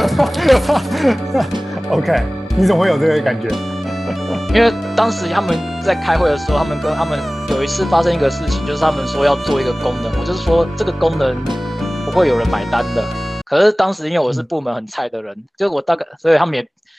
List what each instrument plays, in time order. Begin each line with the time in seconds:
Already playing: fingered electric bass E2, tonewheel organ B3 D4 A4 C#5, upright piano D4 F#4 A4 C#5
0.17 upright piano D4 F#4 A4 C#5, ride
0.51 fingered electric bass F#2, tonewheel organ C4 D#4 A#4 D5, upright piano D4 F#4 A4 C#5, kick, ride
0.85 tonewheel organ B3 D4 A4 D5, upright piano D4 F#4 A4 C#5, ride
1.18 upright piano D4 F#4 A4 C#5, ride
1.51 fingered electric bass G2, upright piano D4 F#4 A4 C#5, snare, ride
1.83 upright piano D4 F#4 A4 C#5, ride
2.17 upright piano D4 F#4 A4 C#5, kick, ride
2.50 fingered electric bass A2, upright piano D4 F#4 A4 C#5, kick, ride
2.83 upright piano D4 F#4 A4 C#5, ride
3.16 upright piano D4 F#4 A4 C#5, ride
3.50 fingered electric bass F#2, upright piano D4 F#4 A4 C#5, harmonica D5, snare, ride
3.83 upright piano D4 F#4 A4 C#5, harmonica E5, ride
4.15 upright piano D4 F#4 A4 C#5, harmonica D5, ride
4.49 fingered electric bass G2, clean electric guitar G3 D4 F4 B4, tonewheel organ C4 F#4 G#4 D5, upright piano D4 F4 A4 B4, harmonica E5, kick, ride
4.82 tonewheel organ B3 F4 G4 D5, upright piano D4 F4 A4 B4, harmonica E5, ride
5.15 upright piano D4 F4 A4 B4, ride
5.48 fingered electric bass E2, upright piano D4 F4 A4 B4, clean electric guitar D4 F4 B4, harmonica F5, snare, ride
5.81 upright piano D4 F4 A4 B4, harmonica G5, ride
6.15 upright piano D4 F4 A4 B4, clean electric guitar D4 F4 B4, kick, ride
6.48 fingered electric bass D2, clean electric guitar G3 D4 F4 B4, upright piano D4 F4 A4 B4, harmonica E5, kick, ride
6.82 upright piano D4 F4 A4 B4, harmonica E5, ride
7.15 upright piano D4 F4 A4 B4, ride
7.29 harmonica D5
7.48 fingered electric bass C#2, upright piano D4 F4 A4 B4, clean electric guitar D4 F4 B4, harmonica D5, snare, ride
7.81 clean electric guitar G3 D4 F4 B4, upright piano D4 F4 A4 B4, harmonica B4, ride
8.14 upright piano D4 F4 A4 B4, harmonica E5, ride
8.47 fingered electric bass B1, clean electric guitar G3 D4 F4 B4, tonewheel organ B3 F4 G4 D5, upright piano D4 F4 A4 B4, harmonica D5, kick, ride
8.81 upright piano D4 F4 A4 B4, ride
9.13 upright piano D4 F4 A4 B4, ride
9.46 fingered electric bass A1, upright piano D4 F4 A4 B4, clean electric guitar F4 B4, snare, ride
9.50 clean electric guitar D4
9.79 upright piano D4 F4 A4 B4, ride
10.12 upright piano D4 F4 A4 B4, clean electric guitar F4 B4, harmonica C#5, kick, ride
10.16 clean electric guitar D4
10.46 fingered electric bass G1, clean electric guitar G3 D4 F4 B4, upright piano D4 F4 A4 B4, kick, ride
10.80 upright piano D4 F4 A4 B4, ride
11.11 upright piano D4 F4 A4 B4, ride
11.45 fingered electric bass A1, upright piano D4 F4 A4 B4, clean electric guitar F4 B4, harmonica B4, snare, ride
11.49 clean electric guitar D4
11.78 clean electric guitar G3 D4, upright piano D4 F4 A4 B4, harmonica D5, ride
11.83 clean electric guitar F4 B4
12.12 upright piano D4 F4 A4 B4, harmonica A#4, ride
12.45 fingered electric bass A#1, clean electric guitar F#3 C#4 E4, tonewheel organ A#3 E4 F#4 C#5, upright piano E4 F#4 A#4 C#5, harmonica A#4, kick, ride
12.49 clean electric guitar A#4
12.78 upright piano E4 F#4 A#4 C#5, harmonica C#5, ride
13.11 upright piano E4 F#4 A#4 C#5, harmonica C#5, ride